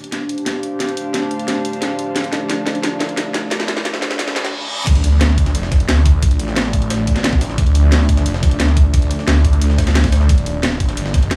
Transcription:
Already playing: A3 D4 F4 G4 C5 D5, riser
0.04 F5, closed hi-hat
0.12 A5, snare, closed hi-hat
0.29 closed hi-hat
0.38 closed hi-hat
0.46 snare, closed hi-hat
0.63 closed hi-hat
0.80 snare, closed hi-hat
0.89 closed hi-hat
0.97 closed hi-hat
1.14 snare, closed hi-hat
1.31 closed hi-hat
1.39 closed hi-hat
1.48 snare, closed hi-hat
1.65 closed hi-hat
1.73 closed hi-hat
1.82 snare, closed hi-hat
1.99 closed hi-hat
2.16 snare, closed hi-hat
2.24 closed hi-hat
2.33 snare, closed hi-hat
2.50 snare, closed hi-hat
2.67 snare, closed hi-hat
2.75 closed hi-hat
2.83 snare, closed hi-hat
3.00 snare, closed hi-hat
3.09 closed hi-hat
3.17 snare, closed hi-hat
3.34 snare, open hi-hat
3.51 snare, closed hi-hat
3.60 snare, closed hi-hat
3.68 snare, closed hi-hat
3.77 snare
3.85 snare, closed hi-hat
3.94 snare
4.02 snare, closed hi-hat
4.11 snare, closed hi-hat
4.19 snare, closed hi-hat, reverse cymbal
4.28 snare
4.36 snare, closed hi-hat
4.45 snare, closed hi-hat
4.87 D2 A3 D4 F4 D5, kick, closed hi-hat, ride, crash, impact
4.95 closed hi-hat
5.04 closed hi-hat, ride
5.21 D2, snare, closed hi-hat, ride
5.38 kick, closed hi-hat, ride
5.46 snare, closed hi-hat
5.55 F1, closed hi-hat, ride
5.63 snare
5.72 kick, snare, closed hi-hat, ride
5.80 closed hi-hat, ride
5.89 D2, snare, closed hi-hat, ride
5.97 ride
6.06 kick, open hi-hat, ride
6.23 kick, closed hi-hat, ride
6.31 closed hi-hat
6.39 A1, closed hi-hat, ride
6.48 snare
6.56 snare, closed hi-hat, ride
6.73 kick, closed hi-hat, ride
6.82 closed hi-hat
6.90 snare, closed hi-hat, ride
7.07 kick, closed hi-hat, ride
7.16 snare, closed hi-hat
7.24 snare, closed hi-hat, ride
7.33 kick
7.41 snare, open hi-hat, ride
7.50 snare
7.58 D2, kick, closed hi-hat, ride
7.67 closed hi-hat
7.75 closed hi-hat, ride
7.92 D2, snare, closed hi-hat, ride
8.09 kick, closed hi-hat, ride
8.17 snare, closed hi-hat
8.26 F1, closed hi-hat, ride
8.34 snare
8.43 kick, snare, closed hi-hat, ride
8.51 closed hi-hat, ride
8.60 D2, snare, closed hi-hat, ride
8.68 ride
8.77 kick, open hi-hat, ride
8.94 kick, closed hi-hat, ride
9.02 closed hi-hat
9.11 closed hi-hat, ride
9.19 snare
9.28 D2, snare, closed hi-hat, ride
9.45 kick, closed hi-hat, ride
9.53 closed hi-hat
9.62 D2, closed hi-hat, ride
9.70 snare
9.78 kick, snare, closed hi-hat, ride
9.87 snare, closed hi-hat, ride
9.95 snare, closed hi-hat, ride
10.04 kick, snare, ride
10.12 D2, snare, open hi-hat, ride
10.21 snare
10.29 D#1 A#3 D#4 G4 D#5, kick, closed hi-hat, ride
10.38 closed hi-hat
10.46 closed hi-hat, ride
10.63 D#1, snare, closed hi-hat, ride
10.80 kick, closed hi-hat, ride
10.89 snare, closed hi-hat
10.97 G1, closed hi-hat, ride
11.06 snare
11.14 kick, snare, closed hi-hat, ride
11.23 closed hi-hat, ride
11.31 D#2, snare, closed hi-hat, ride

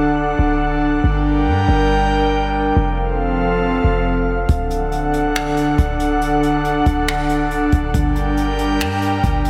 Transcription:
Already playing: D1 D3 D4 A4 F#5
0.39 D1
1.03 G1 G3 A#4 G5
1.47 G2
1.68 G1
2.76 F1 F3 C4 A4 F5
3.84 F1
4.49 D1 D3 D4 A4 F#5, kick, closed hi-hat
4.70 closed hi-hat
4.92 closed hi-hat
5.13 closed hi-hat
5.35 finger snap, closed hi-hat
5.57 closed hi-hat
5.78 D1, kick, closed hi-hat
6.00 closed hi-hat
6.22 closed hi-hat
6.43 closed hi-hat
6.65 closed hi-hat
6.86 D1, kick, closed hi-hat
7.08 finger snap, closed hi-hat
7.29 closed hi-hat
7.51 closed hi-hat
7.72 D1, kick, closed hi-hat
7.94 G1 G3 A#4 G5, kick, closed hi-hat
8.16 closed hi-hat
8.37 closed hi-hat
8.59 closed hi-hat
8.80 G2, finger snap, closed hi-hat
9.02 closed hi-hat
9.23 G1, kick, closed hi-hat
9.45 closed hi-hat

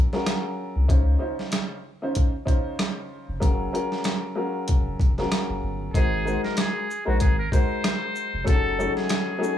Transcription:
0.13 F#3 C#4 F4 G#4 A#4, snare
0.26 cross-stick, snare, closed hi-hat
0.76 C2
0.88 C#2 C#3 C#4 D#4 F4 C5, kick, closed hi-hat
1.19 C#3 C#4 D#4 F4 C5
1.39 snare
1.52 cross-stick, snare, closed hi-hat
2.02 C#3 C#4 D#4 F4 C5
2.15 kick, closed hi-hat
2.45 C#3 C#4 D#4 F4 C5, kick, closed hi-hat
2.79 cross-stick, snare, closed hi-hat
3.29 F1
3.40 F#1 F#3 C#4 F4 G#4 A#4, kick, closed hi-hat
3.73 F#3 C#4 F4 G#4 A#4, closed hi-hat
3.92 snare
4.04 cross-stick, snare, closed hi-hat
4.35 F#3 C#4 F4 G#4 A#4
4.68 F1, kick, closed hi-hat
5.00 F1, kick, closed hi-hat
5.18 F#3 C#4 F4 G#4 A#4, snare
5.32 cross-stick, snare, closed hi-hat
5.49 F#1
5.63 G1
5.94 G#1 G#3 D#4 F#4 G#4 A#4 C5, kick, closed hi-hat
6.25 G#3 D#4 F#4 A#4 C5, shaker
6.44 A#4, snare
6.57 G#4, cross-stick, snare, closed hi-hat
6.91 shaker
7.05 A#1 G#3 D#4 F#4 A#4 C5
7.20 G#1 G#4, kick, closed hi-hat
7.39 A#4
7.52 G#3 D#4 F#4 A#4 C5, kick, closed hi-hat, shaker
7.84 cross-stick, snare, closed hi-hat
8.15 shaker
8.34 F1
8.44 F#1 F#3 C#4 D#4 G#4 A4, kick, closed hi-hat
8.79 F#3 A3 C#4 D#4 G#4, shaker
8.96 G#4, snare
9.09 cross-stick, snare, closed hi-hat
9.38 F#3 A3 C#4 D#4 G#4
9.43 shaker

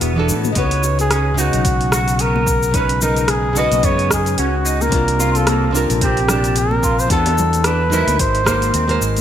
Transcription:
Already playing: E3 B3 D4 F#4 G#4
0.01 E1 B3, open hi-hat, cabasa
0.16 E3 B3 D4 F#4 A4
0.29 A2, cabasa
0.44 high conga, cabasa
0.52 C#2 C#3 G#3 D#4 D#5, open hi-hat
0.56 B3 F#4 B4 C#5, kick, cabasa
0.71 open hi-hat
0.83 high bongo, cabasa
0.99 G#4, open hi-hat, high bongo, cabasa
1.11 C#4, cross-stick, open hi-hat, cabasa
1.34 C#3 G#3 D#4, cabasa
1.38 B3 D#4 F#4
1.53 B1, open hi-hat, cabasa
1.65 kick, open hi-hat, cabasa
1.81 open hi-hat
1.92 F#4, cross-stick, low conga, cabasa
2.08 open hi-hat, cabasa
2.19 B3 A#4, open hi-hat, cabasa
2.36 high conga
2.47 kick, cabasa
2.63 cabasa
2.71 C#3 G#3 C#4 D#4, kick, open hi-hat, cabasa
2.76 F#4 B4
2.89 open hi-hat
3.01 D#4 A#4, high bongo, low conga, cabasa
3.16 open hi-hat, cabasa
3.28 G#4, cross-stick, open hi-hat, cabasa
3.53 C#3 G#3 D#4 F#4, cabasa
3.58 F#4 B4 D#5
3.72 B1, open hi-hat, high conga, cabasa
3.83 F#2 B3 C#5, kick, open hi-hat, cabasa
3.99 open hi-hat
4.11 G#4, kick, cross-stick, cabasa
4.26 open hi-hat, cabasa
4.38 C#2 C#4 F#4, open hi-hat, cabasa
4.65 D#4, cabasa
4.81 A#4, high conga, cabasa
4.89 C2 C3 C4 D4, kick, open hi-hat, cabasa
4.94 A#3 F4
5.08 open hi-hat
5.19 F4, high bongo, cabasa
5.35 A4, open hi-hat, high bongo, cabasa
5.47 A#3, cross-stick, open hi-hat, cabasa
5.71 C3 C4 D4
5.75 F4 A#4, cabasa
5.90 A#1, open hi-hat, cabasa
6.01 C4 G4, kick, open hi-hat, cabasa
6.17 open hi-hat
6.28 D4, cross-stick, low conga, cabasa
6.44 open hi-hat, cabasa
6.56 A#4, open hi-hat, cabasa
6.71 high conga
6.83 F4, kick, cabasa
6.99 C5, cabasa
7.07 E2 E3 B3 D4, kick, open hi-hat
7.11 B3 F#4 A4, cabasa
7.26 open hi-hat, high bongo
7.38 high bongo, low conga, cabasa
7.53 open hi-hat, high conga, cabasa
7.64 D4 B4, cross-stick, open hi-hat, cabasa
7.90 G#3 D#4 E4 F#4 A#4 C5, low conga, cabasa
8.07 D2, open hi-hat, high conga, cabasa
8.19 G#1 C5, kick, open hi-hat, cabasa
8.35 open hi-hat
8.45 G#3 A#3 D#4 F#4 A#4 C5, kick, cross-stick, high conga, cabasa
8.62 open hi-hat, cabasa
8.74 D#2 C4, open hi-hat, cabasa
8.88 G#3 D#4 F#4 A#4 C5, open hi-hat
9.01 G#1, cabasa
9.17 open hi-hat, cabasa

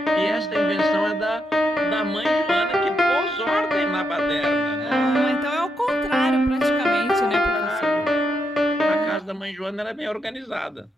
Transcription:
0.07 D#4
0.55 D4
0.79 D#4
1.52 D#4
1.77 D4
2.25 D#4
2.49 F4
2.74 G4
2.99 F4
3.47 D#4
3.71 D4
4.19 D4
4.43 D4
4.91 C4
5.15 D4
5.88 D4
6.12 C4
6.61 D4
6.85 F4
7.09 G4
7.34 F4
7.83 D#4
8.07 D4
8.56 D4
8.80 D#4

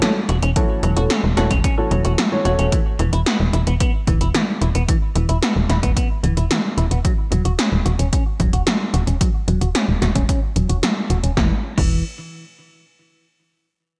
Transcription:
0.02 E3 F#3 A3 C#4 F#4 A4, snare, closed hi-hat
0.29 E1 F#4, closed hi-hat
0.42 E1 C#4, closed hi-hat
0.56 E3 F#3 A3 C#4 F#4 A4, kick, closed hi-hat
0.83 E1 F#3, closed hi-hat
0.96 E1 E3 A3 C#4 F#4 A4, closed hi-hat
1.10 C#4, snare, closed hi-hat
1.24 E1
1.37 E1 E3 A3 C#4 F#4 A4, snare, closed hi-hat
1.51 E1 C#4, kick, closed hi-hat
1.64 C#4, kick, closed hi-hat
1.78 E3 A3 C#4 F#4 A4
1.91 E1 F#3, closed hi-hat
2.05 E1 F#4, closed hi-hat
2.18 F#3, snare, closed hi-hat
2.32 E3 A3 C#4 F#4 C#5
2.45 E1 A3 C#4 F#4 C#5, closed hi-hat
2.59 E1 C#4, closed hi-hat
2.72 E3, kick, closed hi-hat
2.99 E1 E3, closed hi-hat
3.13 E1 E4, closed hi-hat
3.26 B3, snare, closed hi-hat
3.40 E1
3.53 E1 E4, closed hi-hat
3.67 E1 B3, closed hi-hat
3.80 B3, kick, closed hi-hat
4.07 D1 E3, kick, closed hi-hat
4.21 E1 E4, closed hi-hat
4.34 E3, snare, closed hi-hat
4.61 E1 E4, closed hi-hat
4.75 E1 B3, closed hi-hat
4.88 E3, kick, closed hi-hat
5.16 E1 E3, closed hi-hat
5.29 E1 E4, closed hi-hat
5.43 B3, snare, closed hi-hat
5.56 E1
5.69 E1 E4, snare, closed hi-hat
5.83 E1 B3, kick, closed hi-hat
5.97 B3, kick, closed hi-hat
6.23 D1 E3, closed hi-hat
6.37 E1 E4, closed hi-hat
6.51 E3, snare, closed hi-hat
6.77 E1 E4, closed hi-hat
6.91 E1 B3, closed hi-hat
7.05 F#3, kick, closed hi-hat
7.32 E1 F#3, closed hi-hat
7.45 E1 F#4, closed hi-hat
7.59 C#4, snare, closed hi-hat
7.72 E1
7.86 E1 F#4, closed hi-hat
7.99 E1 C#4, closed hi-hat
8.13 C#4, kick, closed hi-hat
8.40 E1 F#3, kick, closed hi-hat
8.53 E1 F#4, closed hi-hat
8.67 F#3, snare, closed hi-hat
8.94 E1 F#4, closed hi-hat
9.07 E1 C#4, closed hi-hat
9.21 F#3, kick, closed hi-hat
9.48 E1 F#3, closed hi-hat
9.61 E1 F#4, closed hi-hat
9.75 C#4, snare, closed hi-hat
9.88 E1
10.02 E1 F#4, snare, closed hi-hat
10.15 E1 C#4, kick, closed hi-hat
10.29 C#4, kick, closed hi-hat
10.56 E1 F#3, closed hi-hat
10.69 E1 F#4, closed hi-hat
10.83 F#3, snare, closed hi-hat
11.10 E1 F#4, closed hi-hat
11.23 E1 C#4, closed hi-hat
11.37 E1 E3, kick, snare
11.78 E1 E3, kick, crash

